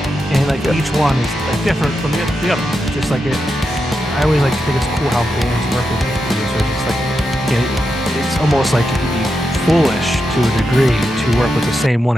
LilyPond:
<<
  \new Staff \with { instrumentName = "Overdriven electric guitar" } { \clef bass \time 4/4 \key d \major \tempo 4 = 202 <g, d g>2 <g, d g>2 | <a, e a>2 <a, e a>4. <d a d'>8~ | <d a d'>4. <d a d'>2 r8 | \key e \minor r1 |
r1 | r1 | r1 | <f, c f>4. <f, c f>2~ <f, c f>8 |
<f, c f>4. <f, c f>2 <d a d'>8~ | <d a d'>4 <d a d'>2~ <d a d'>8 <d a d'>8 | }
  \new Staff \with { instrumentName = "Distorted electric guitar" } { \clef bass \time 4/4 \key d \major <g, d>8 r8 <g, d>8 r8 <g, d>8 r8 <g, d g>4 | <a, e a>4 <a, e>8 r8 <a, e>8 r8 <a, e a>8 r8 | <d a d'>4 <d a>8 r8 <d a>8 r8 <d a d'>4 | \key e \minor <e, b, e>4 <e, b, e>4 <e, b, e>4 <e, b, e>4 |
<e, b, e>4 <e, b, e>4 <e, b, e>4 <e, b, e>4 | <c g c'>4 <c g c'>4 <c g c'>4 <c g c'>4 | <c g c'>4 <c g c'>4 <c g c'>4 <c g c'>4 | <f, c f>4 <f, c f>4 <f, c f>4 <f, c f>4 |
<f, c f>4 <f, c f>4 <f, c f>4 <f, c f>8 r8 | <d a d'>4 <d a d'>4 <d a d'>4 <d a d'>4 | }
  \new Staff \with { instrumentName = "Distorted electric guitar" } { \clef bass \time 4/4 \key d \major <g, d>8 r8 <g, d>8 r8 <g, d>8 r8 <g, d g>4 | <a, e a>4 <a, e>8 r8 <a, e>8 r8 <a, e a>8 r8 | <d a d'>4 <d a>8 r8 <d a>8 r8 <d a d'>4 | \key e \minor <e, b, e>4 <e, b, e>4 <e, b, e>4 <e, b, e>4 |
<e, b, e>4 <e, b, e>4 <e, b, e>4 <e, b, e>4 | <c g c'>4 <c g c'>4 <c g c'>4 <c g c'>4 | <c g c'>4 <c g c'>4 <c g c'>4 <c g c'>4 | <f, c f>4 <f, c f>4 <f, c f>4 <f, c f>4 |
<f, c f>4 <f, c f>4 <f, c f>4 <f, c f>8 r8 | <d a d'>4 <d a d'>4 <d a d'>4 <d a d'>4 | }
  \new Staff \with { instrumentName = "Picked electric bass" } { \clef bass \time 4/4 \key d \major g,,8 g,,8 g,,8 d,8 g,,8 g,,8 d,8 d,8 | a,,8 e,,8 a,,8 a,,8 e,8 a,,8 a,,8 a,,8 | a,,8 a,,8 a,,8 e,,8 a,,8 a,,8 e,8 d,8 | \key e \minor e,,8 e,,8 b,,8 e,,8 e,,8 e,,8 e,,8 e,,8 |
e,,8 e,,8 e,,4 e,,8 b,,8 e,,4 | c,8 c,8 g,8 c,8 c,8 c,8 c,8 c,8 | c,8 c,8 c,4 c,8 g,,8 e,4 | f,,8 f,,8 c,8 f,,8 f,,8 f,,8 f,,8 f,,8 |
f,,8 f,,8 f,,4 f,,8 c,8 cis,8 d,8 | d,8 d,8 a,8 d,8 d,8 d,8 d,8 d,8 | }
  \new DrumStaff \with { instrumentName = "Drums" } \drummode { \time 4/4 <cymc bd>8 cymc8 <cymc sn>8 <cymc bd>8 <cymc bd>8 cymc8 <cymc sn>8 <cymc bd>8 | <cymc bd>8 cymc8 <cymc sn>8 <cymc bd>8 <cymc bd>8 cymc8 <cymc sn>8 <cymc bd>8 | cymc8 cymc8 <cymc sn>8 <cymc bd>8 <bd sn>4 sn8 sn8 | <cymc bd>8 bd8 <hho sn>4 <hho bd>4 <hho sn>4 |
<hho bd>8 bd8 <hho sn>4 <hho bd>4 <hho sn>4 | <hho bd>8 bd8 <hho sn>4 <hho bd>4 <hho sn>4 | <hho bd>8 bd8 <hho sn>4 <hho bd>4 <hho sn>8 sn8 | <cymc bd>8 bd8 <hho sn>4 <hho bd>4 <hho sn>4 |
<hho bd>8 bd8 <hho sn>4 <hho bd>4 <hho sn>8 bd8 | hho8 bd8 sn4 <hho bd>4 <hho sn>4 | }
>>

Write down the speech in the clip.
And like each one is like different from the the other one. It's just like it I always like think it's cool how bands work with different producers. It's like, you know, it's almost like it'd be foolish to a degree to work with the same one